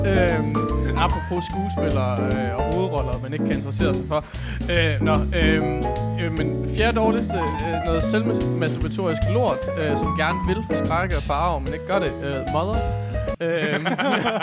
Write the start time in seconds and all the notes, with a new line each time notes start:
Already playing: G1 A3 C#4 E4 G#4 D5
0.14 A#3 D4 F4 A4 F5, kick, ride
0.28 A1 A5, kick, hi-hat pedal, ride
0.42 snare
0.54 A#3 D4 E4 A4 D6, snare, ride
0.69 C2 C6, kick, ride
0.83 snare
0.96 B5, snare
1.09 E2 A#5, kick, hi-hat pedal, ride
1.37 A5
1.49 F2 G5, kick, ride
1.77 A3 C4 D4 G4 D5
1.90 G2, kick, hi-hat pedal, ride
2.16 A3 C4 D4 G4, ride
2.31 A2 G4 G5, kick, ride
2.45 F2
2.58 D2 A4 D5 F5 A5
2.71 B2, kick, hi-hat pedal, ride
2.98 kick, ride
3.12 A#2, ride
3.39 G#3 A#3 C#4 E4
3.53 G#2, kick, hi-hat pedal, ride
3.79 G3 B3 C#4 F#4, kick, ride
3.93 D#2, kick, ride
4.19 muted upright bass stroke
4.34 B1, kick, hi-hat pedal, ride
4.60 snare, ride
4.74 G#1, kick, ride
5.01 G#3 B3 D#4 F#4
5.15 C#2, kick, hi-hat pedal, ride
5.41 G#3 B3 D#4 F#4, kick
5.55 B1, ride
5.60 F#4 B4 D#5 F#5
5.81 G#4 B4 G#5, snare
5.85 D#5
5.96 A1, kick, hi-hat pedal, ride
6.36 B1 A3 C#4 D4 F#4, kick, ride
6.77 D2, kick, hi-hat pedal, ride
7.03 G#3 B3 D4 F4
7.18 E2, kick, ride
7.30 F5, snare
7.37 G#5
7.41 B5, snare
7.54 A5
7.59 G#2, kick, hi-hat pedal, ride
7.63 G#5
7.72 E2 F5
7.81 E5
7.85 D2, ride
7.94 D#5
7.99 A2 C#5, kick, ride
8.25 B3 C#4 E4 F#4
8.40 B2, kick, hi-hat pedal, ride
8.67 snare, ride
8.81 A2, kick, ride
9.09 E5
9.21 G#2, kick, hi-hat pedal, ride
9.26 D#5
9.47 C5, muted upright bass stroke, snare, ride
9.62 F#2, kick, ride
9.68 C#5
9.81 E5
9.88 A3 B3 E4 G#4
9.93 G#5
10.03 E2 C#6, hi-hat pedal, high tom
10.30 B5, high tom
10.43 D#2, floor tom
10.47 A5
10.69 A3 C#4 D#4 B4 D#5, muted upright bass stroke, floor tom
10.84 C#2, snare, hi-hat pedal
10.98 B1
11.10 A1, kick, crash
11.25 C#2, kick
11.66 D#2 B4, kick, hi-hat pedal, ride
11.92 E4 G#4 C#5, ride
12.06 E2, kick, ride
12.33 E5
12.47 F#2 F#5, kick, hi-hat pedal, ride
12.73 G#4 B4 F5, kick, crash
12.87 G#2
13.13 D#5, kick
13.27 A2 C#5, kick, hi-hat pedal, ride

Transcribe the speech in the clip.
Øhm, apropos skuespillere øh, og hovedroller, man ikke kan interessere sig for. Øh, nå, øh, øh, men fjerde dårligste, øh, noget selvmasturbatorisk lort, øh, som gerne vil forskrække og farve, men ikke gør det. Øh, mother. øhm,